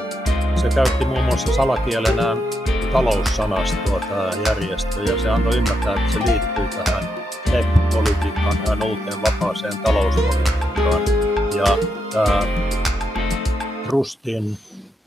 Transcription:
Already playing: G3 A3 D4 G4 A4 D5 F5 G5 D6
0.11 open hi-hat, high bongo, shaker
0.25 C#2 G#3 C4 D#4 F4 D#5 C6 D#6, kick, open hi-hat, shaker
0.41 shaker
0.56 high bongo, high conga
0.71 open hi-hat, shaker
0.86 C#5, kick, clap, open hi-hat, high bongo, shaker
1.01 low woodblock, shaker
1.14 C#2 C3 G#3 D#4 G#4, low woodblock
1.31 open hi-hat, high bongo, high conga, low conga, shaker
1.46 G#1 C5, kick, open hi-hat, shaker
1.61 high bongo, shaker
1.76 G#1, low woodblock
1.91 A#4, open hi-hat, shaker
2.06 G#4, kick, clap, open hi-hat, high bongo, shaker
2.20 open hi-hat, high conga, shaker
2.36 high bongo
2.52 open hi-hat, shaker
2.65 F1 A3 C4 D#4 G4 A4 C5 F5 A5, kick, open hi-hat, shaker
2.82 high bongo, shaker
2.96 high conga
3.11 open hi-hat, high bongo, shaker
3.26 kick, clap, open hi-hat, shaker
3.42 low woodblock, shaker
3.56 F1 A3 C4 D#4 A4, high bongo, low woodblock
3.72 open hi-hat, high conga, low conga, shaker
3.86 kick, open hi-hat, high bongo, shaker
4.02 low woodblock, shaker
4.32 open hi-hat, high bongo, shaker
4.46 kick, clap, open hi-hat, shaker
4.61 open hi-hat, high bongo, high conga, shaker
4.77 D#1
4.92 open hi-hat, shaker
5.05 A#1 A#3 C4 D4 F4 A#4 A#5 D6, kick, open hi-hat, shaker
5.22 high bongo, shaker
5.36 high conga
5.52 open hi-hat, shaker
5.66 kick, clap, open hi-hat, high bongo, shaker
5.82 low woodblock, shaker
5.95 A#1 A3 C4 D4 G4, high bongo, low woodblock
6.12 open hi-hat, high conga, low conga, shaker
6.21 G5
6.26 F1 F5, kick, open hi-hat, shaker
6.42 high bongo, shaker
6.56 F1, low woodblock
6.72 open hi-hat, high bongo, shaker
6.87 D#5, kick, clap, open hi-hat, shaker
7.02 open hi-hat, high conga, shaker
7.16 G4 F5 D6, high bongo
7.32 open hi-hat, shaker
7.45 D#2 G3 A3 D4 F4 D5, kick, open hi-hat, high bongo, shaker
7.62 shaker
7.76 high conga
7.91 open hi-hat, high bongo, shaker
8.06 kick, clap, open hi-hat, shaker
8.21 high bongo, low woodblock, shaker
8.35 D#2 G3 A3 D4 G4, low woodblock
8.51 open hi-hat, high conga, low conga, shaker
8.66 kick, open hi-hat, high bongo, shaker
8.81 low woodblock, shaker
8.97 high bongo
9.11 open hi-hat, shaker
9.26 kick, clap, open hi-hat, shaker
9.41 open hi-hat, high bongo, high conga, shaker
9.71 open hi-hat, high bongo, shaker
9.85 C#2 C3 G#3 D#4 F4 C#5 C6 D#6, kick, open hi-hat, shaker
10.01 shaker
10.16 C5, high bongo, high conga
10.31 open hi-hat, shaker
10.46 kick, clap, open hi-hat, high bongo, shaker
10.61 low woodblock, shaker
10.75 C#2 G#3 C4 D#4 G#4, low woodblock
10.91 open hi-hat, high bongo, high conga, low conga, shaker
11.06 G#1 G#4, kick, open hi-hat, shaker
11.21 high bongo, shaker
11.36 G#1, low woodblock
11.52 open hi-hat, shaker
11.66 A#4, kick, clap, open hi-hat, high bongo, shaker
11.82 open hi-hat, high conga, shaker
11.95 high bongo
12.11 open hi-hat, shaker
12.25 F1 A3 C4 D#4 G4 A4 C5 D#6, kick, open hi-hat, shaker
12.41 open hi-hat, high bongo, shaker
12.56 high conga
12.71 open hi-hat, high bongo, shaker
12.86 kick, clap, open hi-hat, shaker
13.01 open hi-hat, low woodblock, shaker
13.15 F1 A3 C4 D#4 A4, high bongo, low woodblock
13.31 open hi-hat, high conga, low conga, shaker
13.45 kick, open hi-hat, high bongo, shaker
13.60 low woodblock, shaker

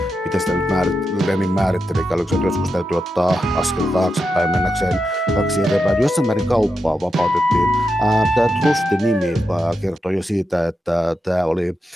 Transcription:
Already playing: B4
0.10 A4, closed hi-hat
0.32 closed hi-hat
0.46 F#1, closed hi-hat
0.69 closed hi-hat
0.83 A3 C#4 E4 G#4, closed hi-hat
1.07 closed hi-hat
1.19 E4, snare, closed hi-hat
1.43 closed hi-hat
1.58 G#1, kick, closed hi-hat
1.81 closed hi-hat
1.95 F#4, kick, closed hi-hat
2.18 closed hi-hat
2.31 A3 C#4 D#4 E4 F#4, kick, closed hi-hat
2.55 F#1, closed hi-hat
2.68 E4, closed hi-hat
2.93 closed hi-hat
3.06 closed hi-hat
3.28 snare, closed hi-hat
3.43 E1 G#4, kick, crash
3.66 closed hi-hat
3.80 G#3 C#4 D#4 F#4, closed hi-hat
4.03 closed hi-hat
4.16 F#5, snare, closed hi-hat
4.40 closed hi-hat
4.54 G#1, kick, closed hi-hat
4.77 closed hi-hat
4.91 E5, kick, closed hi-hat
5.14 closed hi-hat
5.27 F#1 G#3 C#4 D#4 G#4, kick, closed hi-hat
5.52 closed hi-hat
5.63 D5, snare, closed hi-hat
5.69 D#5
5.88 kick, closed hi-hat
6.02 B4, closed hi-hat
6.24 closed hi-hat
6.39 G1, closed hi-hat
6.63 closed hi-hat
6.76 closed hi-hat
7.00 closed hi-hat
7.13 B5, snare, closed hi-hat
7.37 closed hi-hat
7.50 A1 A3 B3 D4 F#4, kick, closed hi-hat
7.74 closed hi-hat
7.87 A5, closed hi-hat
8.12 closed hi-hat
8.25 kick, closed hi-hat
8.48 G1, closed hi-hat
8.61 G5, snare, closed hi-hat
8.86 closed hi-hat
8.99 D5, closed hi-hat
9.21 closed hi-hat
9.35 G#1, kick, closed hi-hat
9.59 closed hi-hat
9.72 closed hi-hat

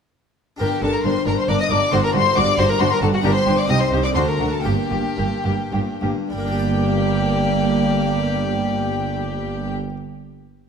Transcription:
0.56 D4 G4 A#4
0.60 G1 G2 D4 G5
0.82 G1 G2 D4 A4 A#4 A5
0.93 A#4 A#5
1.04 G1 G2 D4 A#4 C5 C6
1.26 G1 G2 D4 A#4 A#5
1.37 C5 C6
1.48 G1 G2 D4 A#4 D5 D6
1.60 D#5 D#6
1.70 G1 G2 D4 A#4 D5 D6
1.89 G2 D4 F#4 A4
1.93 G1 G2 C5 C6
2.04 A#4 A#5
2.14 G1 G2 D4 F#4 C5 C6
2.35 G1 G2 D4 F#4 D5 D6
2.58 G1 G2 D4 F#4 C5 C6
2.70 A#4 A#5
2.80 G1 G2 D4 F#4 C5 C6
2.92 A#4 A#5
3.01 G1 G2 D4 F#4 A4 A5
3.14 F#4 F#5
3.20 D4 G4
3.24 G1 G2 A#4 A#5
3.36 C5 C6
3.46 G1 G2 D4 G4
3.58 D5 D6
3.65 C4 D#4 G4
3.69 C2 D#4 D#5 D#6
3.80 C5 C6
3.92 C2 D#4 G4
4.04 D5 D6
4.12 D2 A3 D4 F#4 C5 C6
4.16 D2 D4
4.28 A#4 A#5
4.39 D2 D4 F#4
4.52 A4 A5
4.61 A#3 D4 G4 G5
4.65 G1 G2 A#3 G4
4.90 G1 G2 A#3 G4
5.17 G1 G2 A#3 G4
5.44 G1 G2 A#3 G4
5.72 G1 G2 A#3 G4
6.01 G1 G2 A#3 G4
6.30 G1 G2 G3 A#3 G4 D5 G5
6.38 A#3
6.45 D4
6.51 G4
6.58 D5

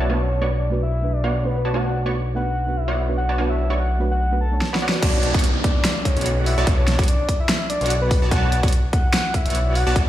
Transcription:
Already playing: B1 E5, downlifter
0.00 B3 F#4 C#5 D5 A5
0.08 A3 B3 D4 F#4 B4 C#5 D5 A5
0.21 C#5
0.40 A3 B3 D4 F#4 B4 C#5 D5 C#6
0.51 D5
0.70 A3 B3 D4 F#4 B4
0.83 E5
1.02 A3 B3 D4 F#4 B4
1.12 D5
1.24 B3 F#4 C#5 D5 F#5
1.43 A3 B3 D4 F#4 B4
1.65 B3 F#4 C#5 D5 A5
1.73 A3 B3 D4 F#4 B4 C#5 D5 F#5 A5
2.05 A3 B3 D4 F#4 B4 C#5 D5 C#6
2.35 A3 B3 D4 F#4 B4 F#5
2.67 A3 B3 D4 F#4 B4
2.77 E5
2.88 B3 F#4 C#5 D5 F#5
3.08 A3 B3 D4 F#4 B4
3.18 F#5
3.29 B3 F#4 C#5 D5 A5
3.37 A3 B3 D4 F#4 B4 C#5 D5 A5
3.50 E5
3.69 A3 B3 D4 F#4 B4 C#5 D5 C#6
3.79 F#5
3.99 A3 B3 D4 F#4 B4
4.11 F#5
4.31 A3 B3 D4 F#4 B4
4.41 A5
4.51 A3 B3 D4 F#4 C#5
4.61 snare
4.73 B3 F#4 C#5 D5 B5, snare
4.82 B3 F#4 C#5 D5 F#5
4.89 snare
5.02 B1 B3 F#4 C#5 D5 A5, kick, closed hi-hat, crash, downlifter
5.23 closed hi-hat
5.34 B1 B3 F#4 C#5 D5 C#6, kick, closed hi-hat
5.39 closed hi-hat
5.44 closed hi-hat
5.64 D5, kick, closed hi-hat
5.85 snare, closed hi-hat
6.05 C#5, kick, closed hi-hat
6.17 B1 B3 F#4 C#5 D5 F#5, closed hi-hat
6.21 closed hi-hat
6.26 closed hi-hat
6.46 E5, open hi-hat
6.58 B1 B3 F#4 C#5 D5 A5
6.67 B1 B3, kick, closed hi-hat
6.78 C#5
6.88 snare, closed hi-hat
6.99 B1 B3 F#4 C#5 D5 C#6, kick, closed hi-hat
7.03 closed hi-hat
7.08 D5, closed hi-hat
7.29 kick, closed hi-hat
7.40 E5
7.49 snare, closed hi-hat
7.70 D5, closed hi-hat
7.81 B1 B3 F#4 C#5 D5 F#5, closed hi-hat
7.86 closed hi-hat
7.90 closed hi-hat
8.02 B4
8.11 kick, open hi-hat
8.22 B1 B3 F#4 C#5 D5 A5
8.31 B1 B3 F#4 C#5 D5 F#5 A5, kick, closed hi-hat
8.52 closed hi-hat
8.63 B1 B3 F#4 C#5 D5 C#6, kick, closed hi-hat
8.68 closed hi-hat
8.73 closed hi-hat
8.93 F#5, kick, closed hi-hat
9.14 snare, closed hi-hat
9.34 E5, kick, closed hi-hat
9.45 B1 B3 F#4 C#5 D5 F#5, closed hi-hat
9.50 closed hi-hat
9.55 closed hi-hat
9.75 F#5, open hi-hat
9.87 B1 B3 F#4 C#5 D5 A5
9.96 B1 B3 F#4 C#5 D5 A5, kick, closed hi-hat

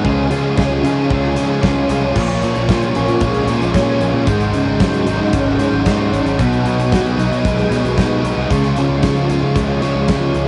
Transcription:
0.03 C#2 C#3 F3 G#3 C#4 F4 G#4 C#5 F5 C#6, kick
0.29 C#3 F3 G#3 C#4 F4 G#4, closed hi-hat
0.56 C#2 C#3 F3 G#3 C#4 F4 G#4, kick, snare
0.83 C#3 F3 G#3 C#4 F4 G#4, closed hi-hat
1.10 C#2 C#3 F3 G#3 C#4 F4 G#4, kick
1.36 C#3 F3 G#3 C#4 F4 G#4, closed hi-hat
1.62 C#2 C#3 F3 G#3 C#4 F4 G#4, kick, snare
1.67 C#4
1.89 C2 G#3 C#4 F4 G#4, closed hi-hat
1.93 F3
2.14 A#1 A#2 F3 A#3 C#4 F4 A#4 C#5 G#5 C#6, kick, crash
2.29 closed hi-hat
2.42 A#2 F3, closed hi-hat
2.55 A#1, closed hi-hat
2.68 A#2 F3 A#3 C#4 F4 C#5, kick, snare, closed hi-hat
2.82 closed hi-hat
2.95 A#1 A#3 C#4 F4 C#5, closed hi-hat
3.08 A#2, closed hi-hat
3.20 A#1 G#3, kick, closed hi-hat
3.34 closed hi-hat
3.47 A#2 F3 A#3 C#4 F4 C#5, closed hi-hat
3.62 A#1, closed hi-hat
3.74 A#2 A#3 C#4 F4 C#5, kick, snare, closed hi-hat
4.00 A#1 G#3, closed hi-hat
4.14 A#2
4.26 G#1 G#2 G#3 D#4 F#4 G#4 C5 F#5 G#5, kick, closed hi-hat
4.41 closed hi-hat
4.52 G#2 C#3, closed hi-hat
4.66 G#1
4.80 G#2 F#3 G#3 D#4 F#4 C5, kick, snare, closed hi-hat
4.94 closed hi-hat
5.06 G#1 D#4 F#4 C5, closed hi-hat
5.20 G#2
5.33 G#1 C#4, kick, closed hi-hat
5.59 G#2 F#3 D#4 F#4 C5, closed hi-hat
5.72 G#1
5.85 G#2 G#3 D#4 F#4 C5, kick, snare, closed hi-hat
6.11 G#1 C#4, closed hi-hat
6.24 G#1, closed hi-hat
6.38 B1 B2 F#3 B3 D#4 F#4 B4 G#5 D#6, kick, closed hi-hat
6.53 closed hi-hat
6.65 B2 F#3, closed hi-hat
6.78 B1, closed hi-hat
6.91 B2 F#3 B3 D#4 F#4 B4, kick, snare, closed hi-hat
7.06 closed hi-hat
7.17 B1 B3 D#4 F#4 B4, closed hi-hat
7.31 B2, closed hi-hat
7.45 B1 G#3, kick, closed hi-hat
7.59 closed hi-hat
7.70 B2 F#3 B3 D#4 F#4 B4, snare, closed hi-hat
7.84 B1, closed hi-hat
7.97 B2 B3 D#4 F#4 B4, kick, snare, closed hi-hat
8.23 B1 G#3, closed hi-hat
8.36 C2
8.50 C#2 C#3 F3 G#3 C#4 F4 C#5 F5 C#6, kick, closed hi-hat
8.64 closed hi-hat
8.76 C#3 F3, closed hi-hat
8.89 C#2
9.02 C#3 F3 G#3 C#4 F4 C#5, kick, snare, closed hi-hat
9.16 closed hi-hat
9.29 C#2 G#3 C#4 F4 C#5, closed hi-hat
9.43 C#3
9.55 C#2 G#3, kick, closed hi-hat
9.82 C#3 F3 G#3 C#4 F4 C#5, snare, closed hi-hat
9.95 C#2
10.08 C#3 G#3 C#4 F4 C#5, kick, snare, closed hi-hat
10.34 C#2 G#3, closed hi-hat

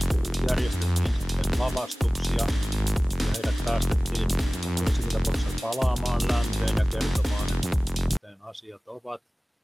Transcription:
0.01 closed hi-hat, cabasa
0.10 F1, kick, cabasa
0.25 closed hi-hat, cabasa
0.34 open hi-hat
0.49 F1, closed hi-hat, cabasa
0.58 kick, snare, cabasa
0.72 F2, closed hi-hat, cabasa
0.82 open hi-hat
0.96 closed hi-hat, cabasa
1.06 F1, kick, snare, cabasa
1.20 F1, cabasa
1.29 open hi-hat
1.44 F1, closed hi-hat, cabasa
1.53 kick, snare, cabasa
1.68 cabasa
1.77 open hi-hat
1.91 closed hi-hat, cabasa
2.01 F1, kick, cabasa
2.15 closed hi-hat, cabasa
2.25 open hi-hat
2.39 F1, closed hi-hat, cabasa
2.48 G#1, kick, snare, cabasa
2.63 closed hi-hat, cabasa
2.72 open hi-hat
2.87 closed hi-hat, cabasa
2.96 F1, kick, cabasa
3.10 F1, closed hi-hat, cabasa
3.20 snare, open hi-hat
3.34 closed hi-hat, cabasa
3.44 kick, snare, cabasa
3.58 F1, closed hi-hat, cabasa
3.67 open hi-hat
3.82 closed hi-hat, cabasa
3.91 F1, kick, cabasa
4.06 closed hi-hat, cabasa
4.15 open hi-hat
4.30 F1, closed hi-hat, cabasa
4.39 kick, snare, cabasa
4.53 F2, closed hi-hat, cabasa
4.63 open hi-hat
4.77 closed hi-hat, cabasa
4.87 F1, kick, snare, cabasa
5.01 F1, cabasa
5.10 open hi-hat
5.25 F1, closed hi-hat, cabasa
5.34 kick, snare, cabasa
5.49 cabasa
5.58 open hi-hat
5.72 closed hi-hat, cabasa
5.82 F1, kick, cabasa
5.96 closed hi-hat, cabasa
6.06 open hi-hat
6.20 F1, closed hi-hat, cabasa
6.29 G#1, kick, snare, cabasa
6.44 closed hi-hat, cabasa
6.53 open hi-hat
6.68 closed hi-hat, cabasa
6.77 F1, kick, cabasa
6.91 closed hi-hat, cabasa
7.01 snare, open hi-hat
7.15 kick, closed hi-hat, cabasa
7.25 kick, snare, cabasa
7.39 F1, closed hi-hat, cabasa
7.48 F1, open hi-hat
7.63 F2, closed hi-hat, cabasa
7.72 F1, kick, cabasa
7.87 closed hi-hat, cabasa
7.96 open hi-hat
8.10 F1, closed hi-hat, cabasa

